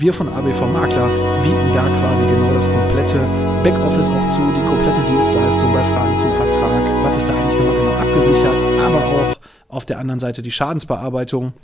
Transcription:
0.05 double bass section F#1, cello section F#2, viola section D#4, violin section F#4 B4
3.26 viola section E4, violin section G#4
4.04 violin section A#4
6.35 double bass section B1, cello section B2, viola section D#4, violin section B4
7.13 violin section F#4

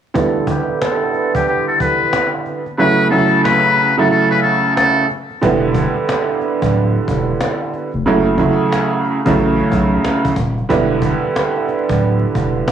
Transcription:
0.14 upright piano D3 G3 B3 E4, muted trumpet A4, cajon bass, cajon slap
0.47 muted trumpet G4, cajon bass
0.81 muted trumpet A4, cajon slap
1.14 cajon slap
1.35 muted trumpet G4, cajon bass
1.47 muted trumpet G4, cajon slap
1.68 muted trumpet A4
1.80 muted trumpet B4, cajon bass
2.13 cajon slap
2.46 cajon slap
2.67 cajon slap
2.78 upright piano C#3 F#3 A3 E4, muted trumpet B4, cajon slap
3.10 upright piano C#3 F#3 A3 E4, muted trumpet A4, cajon slap
3.44 muted trumpet B4, cajon slap
3.77 cajon slap
3.98 upright piano C#3 F#3 A3 E4, muted trumpet A4
4.11 muted trumpet A4, cajon slap
4.31 muted trumpet B4, cajon slap
4.43 muted trumpet A4, cajon slap
4.76 muted trumpet A4, cajon slap
5.10 cajon slap
5.30 cajon slap
5.41 sub bass E1, upright piano D3 G3 B3 E4, cajon bass, cajon slap
5.74 cajon bass
6.09 cajon slap
6.41 cajon slap
6.62 sub bass D1, cajon bass
6.74 cajon slap
7.08 sub bass E1, cajon bass
7.41 cajon slap
7.74 cajon slap
7.94 sub bass F1, cajon slap
8.06 sub bass F#1, upright piano C#3 F#3 A3 E4, cajon slap
8.38 upright piano C#3 F#3 A3 E4, cajon bass
8.73 cajon slap
9.05 cajon slap
9.25 sub bass A1, upright piano C#3 F#3 A3 E4, cajon bass
9.38 cajon slap
9.59 cajon slap
9.72 sub bass B1, cajon bass
10.04 cajon slap
10.25 cajon bass
10.36 sub bass D#1, cajon bass
10.58 cajon slap
10.69 sub bass E1, upright piano D3 G3 B3 E4, cajon bass, cajon slap
11.02 cajon bass
11.36 cajon slap
11.68 cajon slap
11.89 sub bass D1, cajon bass
12.02 cajon slap
12.35 sub bass E1, cajon bass
12.68 cajon slap

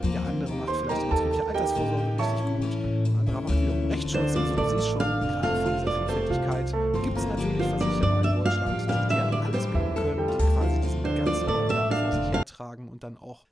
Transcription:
0.03 upright bass D#2, steel-string acoustic guitar F3 A#3 C4 F4
0.25 steel-string acoustic guitar A#3 C4 F4
0.46 steel-string acoustic guitar D#3 A#3 D#4 G4
0.67 steel-string acoustic guitar A#3 D#4 G4, grand piano C5 C6
0.89 steel-string acoustic guitar D#3 A#3 D#4 G4, grand piano A#4 D#5 G5 A#5
1.11 upright bass D#2, grand piano A4 A5
1.33 muted steel-string acoustic guitar stroke
1.54 steel-string acoustic guitar A#3 D#4 G4, grand piano G4 A#4 D#5 G5
1.75 upright bass A1, steel-string acoustic guitar D#3 A#3 D#4 G4
1.97 steel-string acoustic guitar A#3 D#4 G4
2.18 steel-string acoustic guitar E3 A3 C#4 E4, grand piano C#5 E5 A5 C#6
2.40 steel-string acoustic guitar A3 C#4 E4
2.62 steel-string acoustic guitar E3 A3 C#4 E4
2.84 upright bass A2
3.05 muted steel-string acoustic guitar stroke
3.26 upright bass E2, steel-string acoustic guitar A3 C#4 E4
3.47 upright bass D2, steel-string acoustic guitar E3 A3 C#4 E4
3.69 steel-string acoustic guitar A3 C#4 E4
3.91 steel-string acoustic guitar D3 A3 C4 F4
4.14 grand piano D3 D4 D5, nylon-string guitar C5
4.34 steel-string acoustic guitar D3 A3 C4 F4, grand piano F3 F4 F5, nylon-string guitar D5
4.57 upright bass A1, grand piano A3 A4 A5, nylon-string guitar D5
4.78 muted steel-string acoustic guitar stroke
5.00 grand piano D4 D5 D6, nylon-string guitar F5
5.21 upright bass F1, steel-string acoustic guitar D3 A3 C4 F4
5.43 grand piano A3 A4 A5, steel-string acoustic guitar A3 C4 F4, nylon-string guitar F5
5.64 steel-string acoustic guitar C3 A3 C4 F4, grand piano F4 F5
5.87 nylon-string guitar D5
6.08 steel-string acoustic guitar C3 A3 C4 F4, grand piano A3 A4 A5, nylon-string guitar C5
6.29 upright bass C2, grand piano F4 F5
6.51 muted steel-string acoustic guitar stroke
6.73 grand piano A3 A4 A5
6.94 upright bass G1, steel-string acoustic guitar E3 A3 C4 F4, grand piano C4 C5 C6
7.15 steel-string acoustic guitar E3 A3 C4 F4, grand piano A#3 A#4 A#5
7.37 steel-string acoustic guitar D3 F3 A#3 D4 G4
7.59 grand piano F3 F4 F5, nylon-string guitar C5
7.80 steel-string acoustic guitar D3 F3 A#3 D4 G4, grand piano A#3 A#4 A#5, nylon-string guitar D5
8.02 upright bass G2, grand piano D4 D5 D6, nylon-string guitar D5
8.23 nylon-string guitar E5, muted steel-string acoustic guitar stroke
8.45 grand piano F4 F5 F6, nylon-string guitar F5
8.66 upright bass A2, steel-string acoustic guitar F3 A#3 D4 G4
8.88 steel-string acoustic guitar F3 A#3 D4 G4, grand piano G3 G4 G5, nylon-string guitar F5
9.10 steel-string acoustic guitar D3 G3 D4 E4, grand piano E3 E4 E5, nylon-string guitar E5
9.32 nylon-string guitar D5
9.53 steel-string acoustic guitar D3 G3 D4 E4, grand piano G3 G4 G5, nylon-string guitar C5
9.74 upright bass E2, grand piano E3 E4 E5
9.96 nylon-string guitar A4, muted steel-string acoustic guitar stroke
10.18 grand piano G3 G4 G5
10.28 nylon-string guitar F4
10.39 upright bass D2, steel-string acoustic guitar D3 G3 D4 E4, grand piano A3 A4 A5, nylon-string guitar G4
10.61 grand piano F3 F4 F5, steel-string acoustic guitar G3 D4 E4
10.82 steel-string acoustic guitar D3 A3 C4 F4
11.04 grand piano D3 D4 D5, nylon-string guitar C5
11.26 steel-string acoustic guitar D3 A3 C4 F4, grand piano F3 F4 F5, nylon-string guitar D5
11.47 upright bass A1, grand piano A3 A4 A5, nylon-string guitar D5
11.69 nylon-string guitar E5, muted steel-string acoustic guitar stroke
11.90 grand piano D4 D5 D6, nylon-string guitar F5
12.11 upright bass F1, steel-string acoustic guitar D3 A3 C4 F4
12.33 grand piano A3 A4 A5, steel-string acoustic guitar A3 C4 F4, nylon-string guitar F5

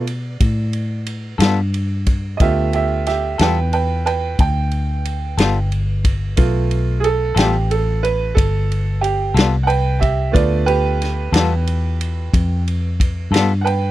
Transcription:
Already playing: fingered electric bass B2, upright piano D5
0.07 ride
0.40 fingered electric bass A2, kick, ride
0.73 ride
1.06 ride
1.38 fingered electric bass G2, clean electric guitar G3 B3 F4 A4, snare, ride
1.74 ride
2.06 kick, ride
2.37 fingered electric bass D2, upright piano A3 F4 D#5, kick, ride
2.41 upright piano B3 G4 E5
2.73 upright piano G4 E5, ride
3.06 upright piano G4 E5, snare, ride
3.38 fingered electric bass E2, clean electric guitar G3 B3 F4 A4, upright piano B4 G5, snare, ride
3.73 upright piano B4 G5, ride
4.06 upright piano B4 G5, ride
4.39 fingered electric bass D2, upright piano G5, kick, ride
4.71 ride
5.05 ride
5.37 fingered electric bass G1, clean electric guitar G3 B3 F4 A4, snare, ride
5.72 ride
6.05 kick, ride
6.37 fingered electric bass B1, upright piano A3 B3 F4, kick, ride
6.71 ride
7.00 upright piano G#4, ride
7.04 upright piano A4
7.35 fingered electric bass A1, clean electric guitar G3 B3 F4 A4, upright piano G4, ride
7.39 snare
7.71 upright piano A4, ride
8.03 upright piano B4, ride
8.35 fingered electric bass G1, upright piano A4, kick, ride
8.72 ride
9.01 upright piano G4, ride
9.34 fingered electric bass C2, clean electric guitar G3 B3 F4 A4, ride
9.38 snare
9.63 upright piano B4 F#5 G5
9.70 ride
10.00 upright piano G4 E5, kick, ride
10.32 fingered electric bass D2, upright piano A3 B3 F4 B4 D5, kick, ride
10.66 upright piano G4 B4, ride
11.02 snare, ride
11.32 fingered electric bass E2, clean electric guitar G3 B3 F4 A4, snare, ride
11.67 ride
12.01 ride
12.34 fingered electric bass F2, kick, ride
12.68 ride
13.00 kick, ride
13.31 fingered electric bass G2, clean electric guitar G3 B3 F4 A4, ride
13.36 snare
13.61 upright piano B4 F#5
13.65 upright piano G5, ride

